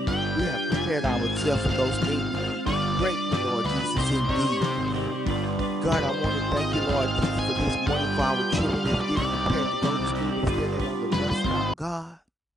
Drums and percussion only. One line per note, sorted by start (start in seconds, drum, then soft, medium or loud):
0.07 kick loud
0.07 open hi-hat medium
0.39 kick medium
0.39 open hi-hat soft
0.72 snare loud
0.72 open hi-hat medium
1.04 kick medium
1.04 open hi-hat soft
1.37 open hi-hat medium
1.69 kick medium
1.69 open hi-hat medium
2.02 snare loud
2.02 open hi-hat medium
2.35 open hi-hat soft
2.67 kick loud
2.67 open hi-hat medium
2.99 kick medium
2.99 open hi-hat medium
3.32 snare loud
3.32 open hi-hat medium
3.64 open hi-hat soft
3.97 kick medium
3.97 open hi-hat medium
4.29 kick medium
4.29 open hi-hat soft
4.62 snare loud
4.62 open hi-hat medium
4.94 open hi-hat soft
5.27 kick loud
5.27 open hi-hat medium
5.59 kick medium
5.59 open hi-hat soft
5.92 snare loud
5.92 open hi-hat medium
6.24 kick medium
6.24 open hi-hat soft
6.57 open hi-hat medium
6.89 kick medium
6.89 open hi-hat soft
7.22 snare loud
7.22 open hi-hat medium
7.55 open hi-hat medium
7.87 kick loud
7.87 open hi-hat medium
8.19 kick medium
8.19 open hi-hat medium
8.52 snare loud
8.52 open hi-hat medium
8.85 open hi-hat soft
9.17 kick loud
9.17 open hi-hat medium
9.50 kick medium
9.50 open hi-hat soft
9.83 snare loud
9.83 open hi-hat medium
10.15 open hi-hat soft
10.47 kick loud
10.47 open hi-hat medium
10.80 kick medium
10.80 open hi-hat medium
11.12 snare loud
11.12 open hi-hat medium
11.44 kick loud
11.44 open hi-hat soft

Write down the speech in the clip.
we have prepared ourselves for those things greatly, Lord Jesus, indeed. God, I want to thank you, Lord Jesus, for this morning for our children that's getting prepared to go to school. They're standing on the bus stop, God.